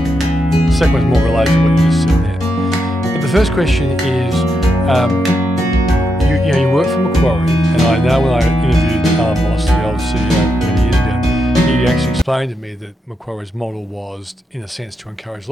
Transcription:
Already playing: steel-string acoustic guitar C#3 E3 B3 C#4 G#4
0.03 tine electric piano C#2, finger snap, shaker
0.21 steel-string acoustic guitar E3, finger snap, shaker
0.51 tine electric piano E2, steel-string acoustic guitar G#4, shaker
0.68 kick
0.83 steel-string acoustic guitar C#3, kick, shaker
1.15 tine electric piano C#2, steel-string acoustic guitar C#4, kick, shaker
1.46 steel-string acoustic guitar E3, finger snap, shaker
1.77 tine electric piano E2, steel-string acoustic guitar B3, shaker
2.08 steel-string acoustic guitar F#2, tine electric piano F#2, kick, shaker
2.41 steel-string acoustic guitar A#3, shaker
2.57 tine electric piano F#2
2.72 steel-string acoustic guitar F#3, finger snap, shaker
3.03 tine electric piano A#2, steel-string acoustic guitar F#4, shaker
3.21 shaker
3.36 steel-string acoustic guitar F#2, kick, shaker
3.67 tine electric piano F#2, steel-string acoustic guitar C#4, kick, shaker
3.99 steel-string acoustic guitar F#3, finger snap, shaker
4.31 tine electric piano E2, steel-string acoustic guitar A#3, shaker
4.47 shaker
4.62 tine electric piano F#2, steel-string acoustic guitar F#2, kick, shaker
4.95 steel-string acoustic guitar A#3, shaker
5.10 tine electric piano F#2, finger snap
5.25 steel-string acoustic guitar F#3, finger snap, shaker
5.57 tine electric piano A#2, steel-string acoustic guitar F#4, shaker
5.73 kick
5.88 steel-string acoustic guitar F#2, kick, shaker
6.20 tine electric piano F#2, steel-string acoustic guitar C#4, kick, shaker
6.53 steel-string acoustic guitar F#3
6.84 steel-string acoustic guitar A#3
7.14 tine electric piano E2, steel-string acoustic guitar E3, kick, shaker
7.47 steel-string acoustic guitar D#4, shaker
7.62 tine electric piano E2, snare
7.78 steel-string acoustic guitar B3, snare, shaker
8.09 tine electric piano B1, steel-string acoustic guitar B3, shaker
8.41 steel-string acoustic guitar E3, kick, shaker
8.72 tine electric piano E2, steel-string acoustic guitar D#4, kick, shaker
8.89 shaker
9.04 steel-string acoustic guitar B3, snare, shaker
9.35 tine electric piano A#1, steel-string acoustic guitar B3, shaker
9.67 tine electric piano B1, steel-string acoustic guitar B2, kick, shaker
9.99 steel-string acoustic guitar D#4, shaker
10.13 tine electric piano B1, snare
10.30 steel-string acoustic guitar F#3, snare, shaker
10.61 tine electric piano F#2, steel-string acoustic guitar B3, shaker
10.77 kick, shaker
10.93 steel-string acoustic guitar B2, kick, shaker
11.23 tine electric piano B1, steel-string acoustic guitar D#4, kick, shaker
11.55 steel-string acoustic guitar F#3, snare, shaker
11.87 tine electric piano D#2, steel-string acoustic guitar B3, shaker
12.04 shaker

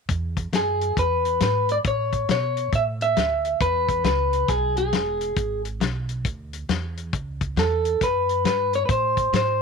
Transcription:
0.09 upright bass E2, kick, closed hi-hat
0.37 kick, closed hi-hat
0.53 upright bass F#2, clean electric guitar G#4, snare, closed hi-hat
0.81 closed hi-hat
0.97 upright bass E2, clean electric guitar B4, kick, closed hi-hat
1.25 closed hi-hat
1.40 upright bass G#2, clean electric guitar B4, snare, closed hi-hat
1.69 clean electric guitar D5, closed hi-hat
1.84 upright bass A2, clean electric guitar C#5, kick, closed hi-hat
2.13 kick, closed hi-hat
2.29 upright bass B2, clean electric guitar C#5, snare, closed hi-hat
2.57 closed hi-hat
2.73 upright bass A2, clean electric guitar E5, kick, closed hi-hat
3.01 clean electric guitar E5, closed hi-hat
3.17 upright bass D2, snare, closed hi-hat
3.45 closed hi-hat
3.60 upright bass E2, clean electric guitar B4, kick, closed hi-hat
3.89 kick, closed hi-hat
4.04 upright bass C#2, clean electric guitar B4, snare, closed hi-hat
4.33 closed hi-hat
4.48 upright bass B1, clean electric guitar G#4, kick, snare, closed hi-hat
4.77 clean electric guitar G#4, closed hi-hat
4.93 upright bass E1, snare, closed hi-hat
5.21 closed hi-hat
5.37 upright bass G#1, kick, closed hi-hat
5.65 closed hi-hat
5.80 upright bass B1, snare, closed hi-hat
6.09 closed hi-hat
6.25 upright bass D2, kick, closed hi-hat
6.53 closed hi-hat
6.69 upright bass E2, snare, closed hi-hat
6.97 closed hi-hat
7.13 upright bass C#2, kick, closed hi-hat
7.41 kick, closed hi-hat
7.56 upright bass E2, clean electric guitar A4, snare, closed hi-hat
7.85 closed hi-hat
8.01 upright bass F#2, clean electric guitar B4, kick, snare, closed hi-hat
8.29 closed hi-hat
8.44 upright bass G2, clean electric guitar B4, snare, closed hi-hat
8.73 clean electric guitar C#5, closed hi-hat
8.86 upright bass A2, clean electric guitar B4, kick, closed hi-hat
8.91 clean electric guitar C5
9.17 kick, closed hi-hat
9.33 upright bass G#2, clean electric guitar C5, snare, closed hi-hat

